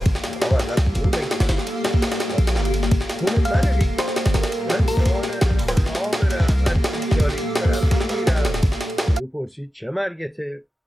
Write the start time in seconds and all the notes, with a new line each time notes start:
0.06 G1, kick, closed hi-hat, ride
0.15 snare, closed hi-hat
0.24 snare, closed hi-hat, ride
0.33 ride
0.41 snare, closed hi-hat, ride
0.51 kick, closed hi-hat
0.59 snare, closed hi-hat, ride
0.69 snare, ride
0.77 C2, snare, closed hi-hat, ride
0.86 kick, closed hi-hat
0.95 F1, closed hi-hat, ride
1.04 kick
1.12 snare, open hi-hat, ride
1.22 snare, closed hi-hat
1.31 snare, closed hi-hat, ride
1.40 G1, snare, ride
1.49 G1, snare, closed hi-hat, ride
1.58 snare
1.66 closed hi-hat, ride
1.84 snare, closed hi-hat, ride
1.94 kick
2.02 snare, closed hi-hat, ride
2.07 snare, closed hi-hat
2.12 snare, closed hi-hat, ride
2.20 snare, closed hi-hat, ride
2.29 snare, closed hi-hat
2.38 A#1, ride
2.47 snare, ride
2.55 G1, snare, closed hi-hat
2.65 ride
2.74 closed hi-hat, ride
2.83 snare, closed hi-hat
2.91 G1, kick, closed hi-hat, ride
3.00 snare, closed hi-hat
3.09 snare, closed hi-hat, ride
3.19 ride
3.27 snare, closed hi-hat, ride
3.36 kick, closed hi-hat
3.45 F5, closed hi-hat, ride
3.54 kick, snare
3.63 C2, closed hi-hat, ride
3.72 closed hi-hat
3.81 F1, kick, closed hi-hat, ride
3.98 C5, snare, open hi-hat, ride
4.08 snare, closed hi-hat
4.16 snare, closed hi-hat, ride
4.26 G1, snare, ride
4.34 G1 A#4, snare, closed hi-hat, ride
4.43 snare, ride
4.52 closed hi-hat, ride
4.69 snare, closed hi-hat, ride
4.79 kick
4.88 A#4, closed hi-hat, open hi-hat
4.97 kick, snare
5.06 kick, closed hi-hat, ride
5.15 closed hi-hat
5.23 snare, closed hi-hat, ride
5.32 closed hi-hat, ride
5.41 A#1, snare, closed hi-hat, ride
5.51 kick
5.59 D1, closed hi-hat, ride
5.68 snare, closed hi-hat, ride
5.77 G1, kick, closed hi-hat, ride
5.86 snare, closed hi-hat
5.95 snare, closed hi-hat, ride
6.04 ride
6.13 snare, closed hi-hat, ride
6.22 kick, closed hi-hat
6.30 closed hi-hat, ride
6.39 kick, snare
6.48 C2, closed hi-hat, ride
6.58 closed hi-hat
6.66 F1, snare, closed hi-hat, ride
6.76 kick
6.84 snare, open hi-hat, ride
6.93 snare, closed hi-hat
7.02 closed hi-hat, ride
7.11 G1, snare
7.20 G1, kick, closed hi-hat, ride
7.29 snare
7.38 closed hi-hat, ride
7.56 snare, closed hi-hat, ride
7.65 kick
7.73 closed hi-hat, open hi-hat
7.83 kick, snare
7.91 kick, snare, closed hi-hat, ride
8.01 snare, closed hi-hat
8.09 snare, closed hi-hat, ride
8.18 closed hi-hat
8.27 A#1, snare, closed hi-hat, ride
8.36 snare
8.44 D1, snare, closed hi-hat, ride
8.54 snare, closed hi-hat, ride
8.63 G1, kick, closed hi-hat, ride
8.72 snare, closed hi-hat
8.81 snare, closed hi-hat, ride
8.90 ride
8.98 snare, closed hi-hat, ride
9.08 kick, closed hi-hat
9.16 F5, closed hi-hat, ride